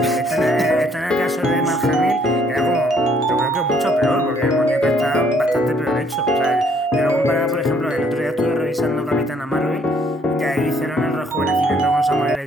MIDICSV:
0, 0, Header, 1, 3, 480
1, 0, Start_track
1, 0, Key_signature, -5, "major"
1, 0, Tempo, 323625
1, 199, Time_signature, 4, 2, 24, 8
1, 18320, End_track
2, 0, Start_track
2, 0, Title_t, "Vibraphone"
2, 0, Program_c, 0, 11
2, 0, Note_on_c, 0, 77, 93
2, 399, Note_off_c, 0, 77, 0
2, 456, Note_on_c, 0, 75, 81
2, 680, Note_off_c, 0, 75, 0
2, 705, Note_on_c, 0, 77, 86
2, 925, Note_off_c, 0, 77, 0
2, 951, Note_on_c, 0, 75, 91
2, 1169, Note_off_c, 0, 75, 0
2, 2145, Note_on_c, 0, 80, 95
2, 2803, Note_off_c, 0, 80, 0
2, 2864, Note_on_c, 0, 78, 96
2, 3085, Note_off_c, 0, 78, 0
2, 3113, Note_on_c, 0, 80, 88
2, 3329, Note_off_c, 0, 80, 0
2, 3348, Note_on_c, 0, 77, 81
2, 3483, Note_off_c, 0, 77, 0
2, 3827, Note_on_c, 0, 77, 97
2, 4046, Note_off_c, 0, 77, 0
2, 4077, Note_on_c, 0, 75, 76
2, 4291, Note_off_c, 0, 75, 0
2, 4312, Note_on_c, 0, 77, 98
2, 4528, Note_off_c, 0, 77, 0
2, 4544, Note_on_c, 0, 80, 84
2, 4764, Note_off_c, 0, 80, 0
2, 4780, Note_on_c, 0, 81, 99
2, 5002, Note_off_c, 0, 81, 0
2, 5022, Note_on_c, 0, 82, 101
2, 5243, Note_off_c, 0, 82, 0
2, 5267, Note_on_c, 0, 80, 96
2, 5485, Note_off_c, 0, 80, 0
2, 5511, Note_on_c, 0, 77, 84
2, 5727, Note_off_c, 0, 77, 0
2, 5743, Note_on_c, 0, 75, 90
2, 5963, Note_off_c, 0, 75, 0
2, 5984, Note_on_c, 0, 77, 107
2, 6203, Note_off_c, 0, 77, 0
2, 6222, Note_on_c, 0, 68, 66
2, 6442, Note_off_c, 0, 68, 0
2, 6464, Note_on_c, 0, 72, 72
2, 6683, Note_off_c, 0, 72, 0
2, 6686, Note_on_c, 0, 75, 104
2, 6913, Note_off_c, 0, 75, 0
2, 6935, Note_on_c, 0, 73, 85
2, 7158, Note_off_c, 0, 73, 0
2, 7172, Note_on_c, 0, 75, 78
2, 7396, Note_off_c, 0, 75, 0
2, 7417, Note_on_c, 0, 77, 89
2, 7638, Note_off_c, 0, 77, 0
2, 7640, Note_on_c, 0, 74, 96
2, 7869, Note_off_c, 0, 74, 0
2, 7885, Note_on_c, 0, 75, 91
2, 8112, Note_off_c, 0, 75, 0
2, 8125, Note_on_c, 0, 71, 97
2, 8265, Note_off_c, 0, 71, 0
2, 9083, Note_on_c, 0, 80, 104
2, 9301, Note_off_c, 0, 80, 0
2, 9318, Note_on_c, 0, 77, 96
2, 9557, Note_on_c, 0, 78, 91
2, 9562, Note_off_c, 0, 77, 0
2, 9801, Note_off_c, 0, 78, 0
2, 9808, Note_on_c, 0, 77, 96
2, 10289, Note_on_c, 0, 75, 88
2, 10294, Note_off_c, 0, 77, 0
2, 10526, Note_on_c, 0, 73, 93
2, 10527, Note_off_c, 0, 75, 0
2, 10764, Note_on_c, 0, 72, 80
2, 10765, Note_off_c, 0, 73, 0
2, 11427, Note_off_c, 0, 72, 0
2, 11729, Note_on_c, 0, 71, 89
2, 12439, Note_off_c, 0, 71, 0
2, 12456, Note_on_c, 0, 71, 72
2, 13114, Note_off_c, 0, 71, 0
2, 16775, Note_on_c, 0, 82, 86
2, 17011, Note_off_c, 0, 82, 0
2, 17015, Note_on_c, 0, 78, 94
2, 17172, Note_off_c, 0, 78, 0
2, 17186, Note_on_c, 0, 79, 65
2, 17239, Note_off_c, 0, 79, 0
2, 17257, Note_on_c, 0, 80, 91
2, 17360, Note_off_c, 0, 80, 0
2, 17497, Note_on_c, 0, 78, 106
2, 17932, Note_off_c, 0, 78, 0
2, 17981, Note_on_c, 0, 77, 92
2, 18083, Note_off_c, 0, 77, 0
2, 18222, Note_on_c, 0, 75, 95
2, 18320, Note_off_c, 0, 75, 0
2, 18320, End_track
3, 0, Start_track
3, 0, Title_t, "Grand piano"
3, 0, Program_c, 1, 0
3, 0, Note_on_c, 1, 46, 82
3, 0, Note_on_c, 1, 60, 79
3, 0, Note_on_c, 1, 61, 63
3, 0, Note_on_c, 1, 65, 72
3, 0, Note_on_c, 1, 68, 84
3, 197, Note_off_c, 1, 61, 0
3, 198, Note_off_c, 1, 46, 0
3, 198, Note_off_c, 1, 60, 0
3, 198, Note_off_c, 1, 65, 0
3, 198, Note_off_c, 1, 68, 0
3, 558, Note_on_c, 1, 63, 82
3, 558, Note_on_c, 1, 69, 97
3, 560, Note_on_c, 1, 61, 81
3, 561, Note_on_c, 1, 66, 80
3, 562, Note_on_c, 1, 47, 91
3, 894, Note_off_c, 1, 69, 0
3, 895, Note_off_c, 1, 61, 0
3, 895, Note_off_c, 1, 63, 0
3, 896, Note_off_c, 1, 66, 0
3, 897, Note_off_c, 1, 47, 0
3, 1038, Note_on_c, 1, 47, 72
3, 1040, Note_on_c, 1, 66, 72
3, 1041, Note_on_c, 1, 71, 90
3, 1043, Note_on_c, 1, 61, 80
3, 1044, Note_on_c, 1, 63, 74
3, 1158, Note_off_c, 1, 47, 0
3, 1160, Note_off_c, 1, 66, 0
3, 1160, Note_off_c, 1, 71, 0
3, 1161, Note_off_c, 1, 61, 0
3, 1161, Note_off_c, 1, 63, 0
3, 1634, Note_on_c, 1, 58, 100
3, 1634, Note_on_c, 1, 61, 88
3, 1636, Note_on_c, 1, 66, 98
3, 1640, Note_on_c, 1, 68, 120
3, 1973, Note_off_c, 1, 58, 0
3, 1973, Note_off_c, 1, 61, 0
3, 1974, Note_off_c, 1, 66, 0
3, 1976, Note_off_c, 1, 68, 0
3, 2119, Note_on_c, 1, 60, 81
3, 2120, Note_on_c, 1, 68, 89
3, 2121, Note_on_c, 1, 65, 78
3, 2122, Note_on_c, 1, 49, 80
3, 2122, Note_on_c, 1, 63, 75
3, 2539, Note_off_c, 1, 60, 0
3, 2540, Note_off_c, 1, 65, 0
3, 2540, Note_off_c, 1, 68, 0
3, 2541, Note_off_c, 1, 49, 0
3, 2541, Note_off_c, 1, 63, 0
3, 2716, Note_on_c, 1, 65, 88
3, 2717, Note_on_c, 1, 60, 88
3, 2717, Note_on_c, 1, 63, 78
3, 2718, Note_on_c, 1, 49, 90
3, 2718, Note_on_c, 1, 70, 104
3, 3078, Note_off_c, 1, 60, 0
3, 3078, Note_off_c, 1, 63, 0
3, 3078, Note_off_c, 1, 65, 0
3, 3079, Note_off_c, 1, 49, 0
3, 3079, Note_off_c, 1, 70, 0
3, 3323, Note_on_c, 1, 46, 88
3, 3323, Note_on_c, 1, 61, 78
3, 3324, Note_on_c, 1, 60, 86
3, 3324, Note_on_c, 1, 65, 85
3, 3326, Note_on_c, 1, 68, 96
3, 3657, Note_off_c, 1, 46, 0
3, 3657, Note_off_c, 1, 61, 0
3, 3657, Note_off_c, 1, 65, 0
3, 3658, Note_off_c, 1, 60, 0
3, 3658, Note_off_c, 1, 68, 0
3, 3795, Note_on_c, 1, 46, 73
3, 3796, Note_on_c, 1, 61, 65
3, 3796, Note_on_c, 1, 65, 67
3, 3796, Note_on_c, 1, 68, 90
3, 3798, Note_on_c, 1, 60, 74
3, 4037, Note_off_c, 1, 46, 0
3, 4037, Note_off_c, 1, 61, 0
3, 4037, Note_off_c, 1, 65, 0
3, 4037, Note_off_c, 1, 68, 0
3, 4038, Note_off_c, 1, 60, 0
3, 4398, Note_on_c, 1, 66, 74
3, 4399, Note_on_c, 1, 47, 86
3, 4399, Note_on_c, 1, 63, 70
3, 4399, Note_on_c, 1, 69, 94
3, 4400, Note_on_c, 1, 61, 77
3, 4734, Note_off_c, 1, 47, 0
3, 4734, Note_off_c, 1, 66, 0
3, 4734, Note_off_c, 1, 69, 0
3, 4735, Note_off_c, 1, 61, 0
3, 4735, Note_off_c, 1, 63, 0
3, 4877, Note_on_c, 1, 47, 73
3, 4878, Note_on_c, 1, 63, 76
3, 4878, Note_on_c, 1, 66, 77
3, 4879, Note_on_c, 1, 61, 73
3, 4879, Note_on_c, 1, 71, 80
3, 4997, Note_off_c, 1, 47, 0
3, 4998, Note_off_c, 1, 63, 0
3, 4998, Note_off_c, 1, 66, 0
3, 4998, Note_off_c, 1, 71, 0
3, 4999, Note_off_c, 1, 61, 0
3, 5478, Note_on_c, 1, 58, 80
3, 5478, Note_on_c, 1, 66, 78
3, 5479, Note_on_c, 1, 68, 102
3, 5480, Note_on_c, 1, 61, 85
3, 5813, Note_off_c, 1, 58, 0
3, 5813, Note_off_c, 1, 66, 0
3, 5814, Note_off_c, 1, 61, 0
3, 5814, Note_off_c, 1, 68, 0
3, 5957, Note_on_c, 1, 68, 83
3, 5958, Note_on_c, 1, 63, 74
3, 5959, Note_on_c, 1, 49, 87
3, 5959, Note_on_c, 1, 60, 80
3, 5960, Note_on_c, 1, 65, 74
3, 6376, Note_off_c, 1, 68, 0
3, 6377, Note_off_c, 1, 49, 0
3, 6377, Note_off_c, 1, 60, 0
3, 6377, Note_off_c, 1, 63, 0
3, 6378, Note_off_c, 1, 65, 0
3, 6554, Note_on_c, 1, 63, 88
3, 6554, Note_on_c, 1, 70, 99
3, 6557, Note_on_c, 1, 60, 83
3, 6558, Note_on_c, 1, 49, 88
3, 6558, Note_on_c, 1, 65, 81
3, 6914, Note_off_c, 1, 63, 0
3, 6914, Note_off_c, 1, 70, 0
3, 6916, Note_off_c, 1, 49, 0
3, 6916, Note_off_c, 1, 60, 0
3, 6916, Note_off_c, 1, 65, 0
3, 7155, Note_on_c, 1, 46, 89
3, 7156, Note_on_c, 1, 65, 82
3, 7157, Note_on_c, 1, 61, 85
3, 7157, Note_on_c, 1, 68, 111
3, 7158, Note_on_c, 1, 60, 81
3, 7490, Note_off_c, 1, 46, 0
3, 7491, Note_off_c, 1, 61, 0
3, 7491, Note_off_c, 1, 65, 0
3, 7491, Note_off_c, 1, 68, 0
3, 7492, Note_off_c, 1, 60, 0
3, 7629, Note_on_c, 1, 60, 76
3, 7630, Note_on_c, 1, 46, 79
3, 7630, Note_on_c, 1, 61, 69
3, 7630, Note_on_c, 1, 65, 69
3, 7631, Note_on_c, 1, 68, 94
3, 7871, Note_off_c, 1, 46, 0
3, 7871, Note_off_c, 1, 60, 0
3, 7871, Note_off_c, 1, 65, 0
3, 7872, Note_off_c, 1, 61, 0
3, 7872, Note_off_c, 1, 68, 0
3, 8224, Note_on_c, 1, 66, 71
3, 8225, Note_on_c, 1, 47, 93
3, 8225, Note_on_c, 1, 69, 96
3, 8227, Note_on_c, 1, 61, 73
3, 8227, Note_on_c, 1, 63, 79
3, 8564, Note_off_c, 1, 66, 0
3, 8565, Note_off_c, 1, 47, 0
3, 8565, Note_off_c, 1, 61, 0
3, 8565, Note_off_c, 1, 69, 0
3, 8566, Note_off_c, 1, 63, 0
3, 8703, Note_on_c, 1, 47, 95
3, 8703, Note_on_c, 1, 61, 85
3, 8704, Note_on_c, 1, 63, 82
3, 8704, Note_on_c, 1, 69, 107
3, 8705, Note_on_c, 1, 66, 95
3, 8828, Note_off_c, 1, 47, 0
3, 8828, Note_off_c, 1, 61, 0
3, 8828, Note_off_c, 1, 63, 0
3, 8828, Note_off_c, 1, 69, 0
3, 8829, Note_off_c, 1, 66, 0
3, 9300, Note_on_c, 1, 61, 93
3, 9300, Note_on_c, 1, 68, 97
3, 9303, Note_on_c, 1, 58, 92
3, 9303, Note_on_c, 1, 66, 99
3, 9641, Note_off_c, 1, 68, 0
3, 9642, Note_off_c, 1, 61, 0
3, 9643, Note_off_c, 1, 58, 0
3, 9643, Note_off_c, 1, 66, 0
3, 10261, Note_on_c, 1, 63, 75
3, 10262, Note_on_c, 1, 58, 73
3, 10262, Note_on_c, 1, 68, 74
3, 10263, Note_on_c, 1, 49, 83
3, 10265, Note_on_c, 1, 65, 73
3, 10602, Note_off_c, 1, 58, 0
3, 10602, Note_off_c, 1, 63, 0
3, 10602, Note_off_c, 1, 68, 0
3, 10603, Note_off_c, 1, 49, 0
3, 10604, Note_off_c, 1, 65, 0
3, 10741, Note_on_c, 1, 49, 74
3, 10741, Note_on_c, 1, 58, 65
3, 10742, Note_on_c, 1, 65, 68
3, 10742, Note_on_c, 1, 68, 83
3, 10743, Note_on_c, 1, 63, 62
3, 11166, Note_off_c, 1, 49, 0
3, 11166, Note_off_c, 1, 58, 0
3, 11166, Note_off_c, 1, 65, 0
3, 11166, Note_off_c, 1, 68, 0
3, 11167, Note_off_c, 1, 63, 0
3, 11344, Note_on_c, 1, 58, 68
3, 11344, Note_on_c, 1, 65, 73
3, 11345, Note_on_c, 1, 49, 82
3, 11347, Note_on_c, 1, 63, 78
3, 11347, Note_on_c, 1, 68, 91
3, 11683, Note_off_c, 1, 58, 0
3, 11683, Note_off_c, 1, 65, 0
3, 11684, Note_off_c, 1, 49, 0
3, 11685, Note_off_c, 1, 63, 0
3, 11685, Note_off_c, 1, 68, 0
3, 11827, Note_on_c, 1, 46, 70
3, 11828, Note_on_c, 1, 62, 58
3, 11829, Note_on_c, 1, 68, 78
3, 11830, Note_on_c, 1, 59, 61
3, 11830, Note_on_c, 1, 65, 66
3, 12249, Note_off_c, 1, 46, 0
3, 12249, Note_off_c, 1, 62, 0
3, 12250, Note_off_c, 1, 59, 0
3, 12250, Note_off_c, 1, 65, 0
3, 12250, Note_off_c, 1, 68, 0
3, 12432, Note_on_c, 1, 59, 69
3, 12434, Note_on_c, 1, 46, 78
3, 12434, Note_on_c, 1, 62, 70
3, 12434, Note_on_c, 1, 65, 71
3, 12434, Note_on_c, 1, 68, 83
3, 12852, Note_off_c, 1, 46, 0
3, 12852, Note_off_c, 1, 59, 0
3, 12852, Note_off_c, 1, 65, 0
3, 12853, Note_off_c, 1, 62, 0
3, 12853, Note_off_c, 1, 68, 0
3, 13025, Note_on_c, 1, 62, 70
3, 13025, Note_on_c, 1, 65, 75
3, 13026, Note_on_c, 1, 46, 78
3, 13026, Note_on_c, 1, 59, 68
3, 13027, Note_on_c, 1, 68, 76
3, 13364, Note_off_c, 1, 46, 0
3, 13364, Note_off_c, 1, 62, 0
3, 13364, Note_off_c, 1, 65, 0
3, 13365, Note_off_c, 1, 59, 0
3, 13365, Note_off_c, 1, 68, 0
3, 13515, Note_on_c, 1, 68, 95
3, 13517, Note_on_c, 1, 46, 98
3, 13517, Note_on_c, 1, 59, 80
3, 13517, Note_on_c, 1, 62, 94
3, 13517, Note_on_c, 1, 65, 82
3, 13633, Note_off_c, 1, 68, 0
3, 13634, Note_off_c, 1, 46, 0
3, 13634, Note_off_c, 1, 59, 0
3, 13634, Note_off_c, 1, 62, 0
3, 13634, Note_off_c, 1, 65, 0
3, 14112, Note_on_c, 1, 51, 94
3, 14112, Note_on_c, 1, 58, 85
3, 14112, Note_on_c, 1, 61, 84
3, 14112, Note_on_c, 1, 65, 81
3, 14112, Note_on_c, 1, 66, 94
3, 14448, Note_off_c, 1, 51, 0
3, 14448, Note_off_c, 1, 58, 0
3, 14448, Note_off_c, 1, 61, 0
3, 14448, Note_off_c, 1, 65, 0
3, 14448, Note_off_c, 1, 66, 0
3, 14591, Note_on_c, 1, 51, 85
3, 14591, Note_on_c, 1, 61, 88
3, 14592, Note_on_c, 1, 58, 81
3, 14592, Note_on_c, 1, 66, 98
3, 14593, Note_on_c, 1, 65, 76
3, 15011, Note_off_c, 1, 51, 0
3, 15011, Note_off_c, 1, 61, 0
3, 15012, Note_off_c, 1, 58, 0
3, 15012, Note_off_c, 1, 65, 0
3, 15012, Note_off_c, 1, 66, 0
3, 15187, Note_on_c, 1, 61, 87
3, 15188, Note_on_c, 1, 66, 92
3, 15189, Note_on_c, 1, 51, 85
3, 15190, Note_on_c, 1, 58, 78
3, 15190, Note_on_c, 1, 65, 80
3, 15525, Note_off_c, 1, 61, 0
3, 15526, Note_off_c, 1, 51, 0
3, 15526, Note_off_c, 1, 66, 0
3, 15527, Note_off_c, 1, 58, 0
3, 15527, Note_off_c, 1, 65, 0
3, 15674, Note_on_c, 1, 59, 75
3, 15676, Note_on_c, 1, 64, 80
3, 15677, Note_on_c, 1, 63, 83
3, 15678, Note_on_c, 1, 49, 81
3, 15678, Note_on_c, 1, 68, 91
3, 16093, Note_off_c, 1, 59, 0
3, 16094, Note_off_c, 1, 63, 0
3, 16094, Note_off_c, 1, 64, 0
3, 16095, Note_off_c, 1, 49, 0
3, 16095, Note_off_c, 1, 68, 0
3, 16266, Note_on_c, 1, 64, 78
3, 16269, Note_on_c, 1, 49, 84
3, 16270, Note_on_c, 1, 63, 82
3, 16271, Note_on_c, 1, 59, 84
3, 16271, Note_on_c, 1, 66, 96
3, 16509, Note_off_c, 1, 64, 0
3, 16511, Note_off_c, 1, 49, 0
3, 16511, Note_off_c, 1, 59, 0
3, 16511, Note_off_c, 1, 63, 0
3, 16512, Note_off_c, 1, 66, 0
3, 16866, Note_on_c, 1, 61, 59
3, 16867, Note_on_c, 1, 68, 67
3, 16868, Note_on_c, 1, 42, 62
3, 16869, Note_on_c, 1, 64, 59
3, 16870, Note_on_c, 1, 58, 55
3, 16870, Note_on_c, 1, 63, 59
3, 17205, Note_off_c, 1, 61, 0
3, 17206, Note_off_c, 1, 42, 0
3, 17206, Note_off_c, 1, 68, 0
3, 17207, Note_off_c, 1, 58, 0
3, 17207, Note_off_c, 1, 63, 0
3, 17207, Note_off_c, 1, 64, 0
3, 17348, Note_on_c, 1, 61, 75
3, 17348, Note_on_c, 1, 64, 67
3, 17349, Note_on_c, 1, 42, 77
3, 17349, Note_on_c, 1, 58, 72
3, 17350, Note_on_c, 1, 63, 70
3, 17350, Note_on_c, 1, 68, 89
3, 17470, Note_off_c, 1, 61, 0
3, 17471, Note_off_c, 1, 42, 0
3, 17471, Note_off_c, 1, 58, 0
3, 17471, Note_off_c, 1, 63, 0
3, 17471, Note_off_c, 1, 64, 0
3, 17471, Note_off_c, 1, 68, 0
3, 17949, Note_on_c, 1, 63, 71
3, 17950, Note_on_c, 1, 47, 76
3, 17950, Note_on_c, 1, 61, 65
3, 17953, Note_on_c, 1, 68, 88
3, 17954, Note_on_c, 1, 66, 66
3, 18287, Note_off_c, 1, 63, 0
3, 18288, Note_off_c, 1, 47, 0
3, 18288, Note_off_c, 1, 61, 0
3, 18289, Note_off_c, 1, 68, 0
3, 18290, Note_off_c, 1, 66, 0
3, 18320, End_track
0, 0, End_of_file